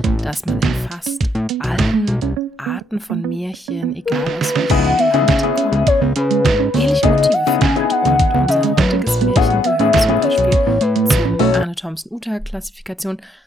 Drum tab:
CC |----------------|----------------|x---------------|----------------|
HH |xxxxx-xxxxxxx-xx|----------------|xxxxxxxxx-xxx-ox|xxxxxxxxx-xxx-ox|
SD |----o-------o---|------------oooo|----o-------o---|----o-------o---|
BD |o---o---o---o---|----------------|o---o---o---o---|o---o---o---o---|

CC |----------------|
HH |xxxxxxxxx-xxx-ox|
SD |----o-------o---|
BD |o---o---o---o---|